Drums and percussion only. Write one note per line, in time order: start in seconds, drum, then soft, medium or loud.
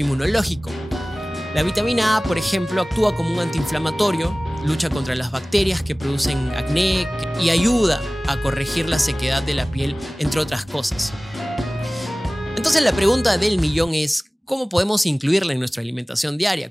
0.01 snare soft
0.01 closed hi-hat medium
0.25 kick medium
0.25 closed hi-hat medium
0.67 snare soft
0.67 closed hi-hat medium
0.91 kick medium
0.91 snare loud
0.91 closed hi-hat medium
1.34 snare soft
1.34 closed hi-hat medium
1.58 kick medium
1.58 snare soft
1.58 closed hi-hat medium
2.01 snare soft
2.01 closed hi-hat medium
2.24 kick medium
2.24 snare loud
2.24 closed hi-hat medium
2.67 snare soft
2.67 closed hi-hat medium
2.91 kick medium
2.91 closed hi-hat medium
3.34 snare soft
3.34 closed hi-hat medium
3.58 kick medium
3.58 snare loud
3.58 closed hi-hat medium
4.00 snare soft
4.00 closed hi-hat medium
4.24 kick medium
4.24 closed hi-hat medium
4.67 snare soft
4.67 closed hi-hat medium
4.91 kick medium
4.91 snare loud
4.91 closed hi-hat medium
5.34 snare soft
5.34 closed hi-hat medium
5.58 kick medium
5.58 snare soft
5.58 closed hi-hat medium
6.00 snare soft
6.00 closed hi-hat medium
6.24 kick medium
6.24 snare loud
6.24 closed hi-hat medium
6.67 snare soft
6.67 closed hi-hat medium
6.91 kick medium
6.91 snare soft
6.91 closed hi-hat medium
7.34 snare soft
7.34 closed hi-hat medium
7.58 kick medium
7.58 snare loud
7.58 closed hi-hat medium
8.01 snare soft
8.01 closed hi-hat medium
8.25 kick medium
8.25 closed hi-hat medium
8.68 snare soft
8.68 closed hi-hat medium
8.91 kick medium
8.91 snare loud
8.91 closed hi-hat medium
9.34 snare soft
9.34 closed hi-hat medium
9.58 kick medium
9.58 closed hi-hat medium
10.01 snare soft
10.01 closed hi-hat medium
10.25 kick medium
10.25 snare loud
10.25 closed hi-hat medium
10.67 snare soft
10.67 closed hi-hat medium
10.91 kick medium
10.91 snare soft
10.91 crash medium
11.34 snare soft
11.34 closed hi-hat medium
11.58 kick medium
11.58 snare loud
11.58 closed hi-hat medium
12.01 snare soft
12.01 closed hi-hat medium
12.24 kick medium
12.24 snare soft
12.24 closed hi-hat medium
12.67 snare soft
12.67 closed hi-hat medium
12.91 kick medium
12.91 snare loud
12.91 closed hi-hat medium
13.34 snare soft
13.34 closed hi-hat medium
13.58 kick medium
13.58 snare soft
13.58 closed hi-hat medium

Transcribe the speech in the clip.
inmunológico. La vitamina A, por ejemplo, actúa como un antiinflamatorio, lucha contra las bacterias que producen acné y ayuda a corregir la sequedad de la piel, entre otras cosas. Entonces la pregunta del millón es, ¿cómo podemos incluirla en nuestra alimentación diaria?